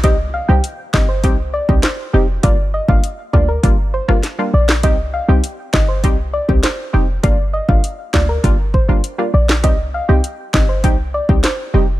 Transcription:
<<
  \new Staff \with { instrumentName = "Synth pluck" } { \time 4/4 \key c \minor \tempo 4 = 100 ees''16 r16 f''16 g''16 r8 ees''16 c''16 r8 d''16 r16 c''8. r16 | d''16 r16 ees''16 f''16 r8 d''16 bes'16 r8 c''16 r8. d''16 r16 | ees''16 r16 f''16 g''16 r8 ees''16 c''16 r8 d''16 r16 c''8. r16 | d''16 r16 ees''16 f''16 r8 d''16 bes'16 r8 c''16 r8. d''16 r16 |
ees''16 r16 f''16 g''16 r8 ees''16 c''16 r8 d''16 r16 c''8. r16 | }
  \new Staff \with { instrumentName = "Synth stab" } { \time 4/4 \key c \minor <g c' ees' g'>16 r8 <g c' ees' g'>16 r8 <g c' ees' g'>16 r16 <g c' ees' g'>16 r8 <g c' ees' g'>16 r8 <g c' ees' g'>16 r16 | <g bes d' f'>16 r8 <g bes d' f'>16 r8 <g bes d' f'>16 r16 <g bes d' f'>16 r8 <g bes d' f'>16 r16 <g bes d' f'>16 r8 | <g c' ees' g'>16 r8 <g c' ees' g'>16 r8 <g c' ees' g'>16 r16 <g c' ees' g'>16 r8 <g c' ees' g'>16 r8 <g c' ees' g'>16 r16 | <g bes d' f'>16 r8 <g bes d' f'>16 r8 <g bes d' f'>16 r16 <g bes d' f'>16 r8 <g bes d' f'>16 r16 <g bes d' f'>16 r8 |
<g c' ees' g'>16 r8 <g c' ees' g'>16 r8 <g c' ees' g'>16 r16 <g c' ees' g'>16 r8 <g c' ees' g'>16 r8 <g c' ees' g'>16 r16 | }
  \new Staff \with { instrumentName = "808-style bass" } { \clef bass \time 4/4 \key c \minor c,8. c,16 r8 g,,8 c,8. c,16 r8 f,,8 | g,,8. g,,16 r8 d,8 g,,8. g,,16 r8 bes,,8 | c,8. c,16 r8 g,,8 c,8. c,16 r8 f,,8 | g,,8. g,,16 r8 d,8 g,,8. g,,16 r8 bes,,8 |
c,8. c,16 r8 g,,8 c,8. c,16 r8 f,,8 | }
  \new DrumStaff \with { instrumentName = "Drums" } \drummode { \time 4/4 <hh bd>4 hh8 <hc bd sn>8 <hh bd>8. bd16 <hc hh sn>4 | <hh bd>8. bd16 hh8 bd8 <hh bd>8. ss16 <hh sn>8. <hc sn>16 | <hh bd>4 hh8 <hc bd sn>8 <hh bd>8. bd16 <hc hh sn>4 | <hh bd>8. bd16 hh8 <hc bd sn>8 <hh bd>8 bd8 hh8. <hc sn>16 |
<hh bd>4 hh8 <hc bd sn>8 <hh bd>8. bd16 <hc hh sn>4 | }
>>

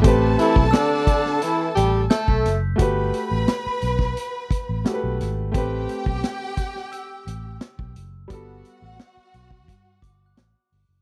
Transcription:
<<
  \new Staff \with { instrumentName = "Glockenspiel" } { \time 4/4 \key a \dorian \tempo 4 = 87 r4 e'''4. r8 g'''16 b'''8.~ | b'''8. r2. r16 | r2 e'''4. r8 | r2 r8 d'''16 fis'''4~ fis'''16 | }
  \new Staff \with { instrumentName = "Violin section" } { \time 4/4 \key a \dorian <a' a''>2.~ <a' a''>8 r8 | <b' b''>2.~ <b' b''>8 r8 | <g' g''>2.~ <g' g''>8 r8 | <fis' fis''>2.~ <fis' fis''>8 r8 | }
  \new Staff \with { instrumentName = "Grand piano" } { \time 4/4 \key a \dorian <a c' g' b'>1 | <a fis' g' b'>2. <a fis' g' a' b'>4 | <a c' g' b'>1 | <g b fis' a'>1 | }
  \new Staff \with { instrumentName = "Horn section" } { \time 4/4 \key a \dorian r8 <e e'>8 <d d'>4 <e e'>8 <g g'>8 <a a'>8. r16 | r1 | r1 | r1 | }
  \new Staff \with { instrumentName = "Fingered electric bass" } { \clef bass \time 4/4 \key a \dorian a,,8 r16 b,,16 r4. a,,8 r16 b,,16 fis,,8 | g,,8 r16 a,,16 r8 b,,8 r8. a,,16 r16 b,,16 gis,,8 | a,,8 r16 b,,16 r4. a,,8 r16 b,,16 fis,,8 | g,,8 r16 a,,16 r8 b,,8 g,8 g,,8 a,,16 r16 g,,16 fis,,16 | }
  \new DrumStaff \with { instrumentName = "Drums" } \drummode { \time 4/4 <hh bd>8 hh16 bd16 <hh sn>8 <hh bd>16 sn16 hh8 hh8 <hh sn>16 bd16 <hh sn>8 | <hh bd>8 hh8 <hh sn>8 hh16 <bd sn>16 hh8 <hh bd>8 <hh sn>8 <hh sn>8 | <hh bd>8 hh16 bd16 <hh sn>8 <hh bd>16 sn16 hh8 hh8 <hh sn>16 bd16 hh8 | <hh bd>8 hh8 <hh sn>8 hh16 bd16 <hh bd>8 <hh bd>8 <hh sn>8 hho8 | }
>>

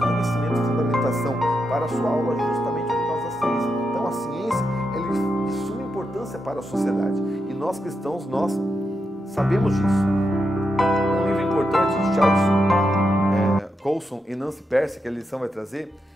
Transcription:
\new Staff \with { instrumentName = "Grand piano" } { \time 9/8 \key c \major \tempo 4. = 41 << { <d'' d'''>4 <c'' c'''>8 <bes' bes''>4 <aes' aes''>8 <bes' bes''>8 <d'' d'''>4 | <c'' c'''>2. r4. | r4. <b' e'' g'' b''>4 <e'' a'' c''' e'''>8 <d'' g'' b'' d'''>8 <c'' f'' a'' c'''>4 | } \\ { bes,,8 <bes c' f' aes'>4. <bes c' f' aes'>4. <bes c' f' aes'>4 | c,8 <g d' e' g'>4. <g d' e' g'>4. <g d' e' g'>4 | c,16 g,16 g16 d'16 e'16 g'16 e'16 g'16 e'16 g'16 e'16 g16 g,16 g16 g,16 g16 g,16 g16 | } >> }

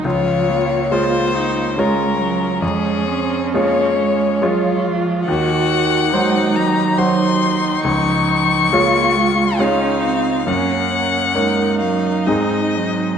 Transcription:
<<
  \new Staff \with { instrumentName = "Violin" } { \time 3/4 \key des \major \tempo 4 = 69 des''4 c''4 bes'4 | aes'4 des''4. r8 | ges''4. bes''8 c'''4 | des'''2 f''4 |
ges''4. f''8 ees''4 | }
  \new Staff \with { instrumentName = "Grand piano" } { \time 3/4 \key des \major des,4 <aes f' des''>4 <aes f' des''>4 | f,4 <aes f' des''>4 <aes f' des''>4 | ees,4 <ges ges' c''>4 <ges ges' c''>4 | des,4 <aes f' des''>4 <aes f' des''>4 |
ges,4 <bes des' des''>4 <aes, aes c' aes'>4 | }
  \new Staff \with { instrumentName = "Viola" } { \time 3/4 \key des \major f'4 f'8 ees'8 des'4 | des'2 f'4 | ges'4 ees'4 ees'4~ | ees'4 f'4 ees'4 |
des'8 des'8 ees'2 | }
  \new Staff \with { instrumentName = "Cello" } { \clef bass \time 3/4 \key des \major f8 bes4. aes8 ges8 | aes8 c'8 bes8 aes8 ges8 f8 | ees4 aes8 ges4. | f4 bes8 aes8 des'8 c'8 |
bes4 aes8 ges8 aes8 ges8 | }
>>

